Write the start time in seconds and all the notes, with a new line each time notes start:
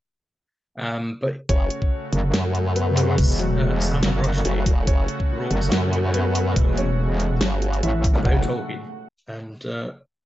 1.49 F#1 C#3 A3 C#4 F#4 C#5, kick, closed hi-hat
1.70 closed hi-hat
1.82 kick
2.13 F#1, closed hi-hat
2.34 F#2, snare, closed hi-hat
2.55 closed hi-hat
2.76 B3 B4, closed hi-hat
2.97 open hi-hat
3.18 E1, kick, closed hi-hat
3.39 F#3 F#4, closed hi-hat
3.82 closed hi-hat
4.03 F#1, snare, closed hi-hat
4.24 closed hi-hat
4.45 F#1 F#3 F#4, closed hi-hat
4.66 E1, kick, open hi-hat
4.87 F#1 C#4 C#5, kick, closed hi-hat
5.08 closed hi-hat
5.20 kick
5.51 F#1, closed hi-hat
5.72 F#2, snare, closed hi-hat
5.93 closed hi-hat
6.14 B3 B4, closed hi-hat
6.35 open hi-hat
6.56 E1, kick, closed hi-hat
6.77 C#4 C#5, closed hi-hat
7.20 closed hi-hat
7.41 G1, snare, closed hi-hat
7.62 closed hi-hat
7.73 closed hi-hat
7.83 A1 E4 E5, closed hi-hat
8.04 kick, open hi-hat
8.16 zap
8.25 F#1 C#3 A3 F#4 F#5, kick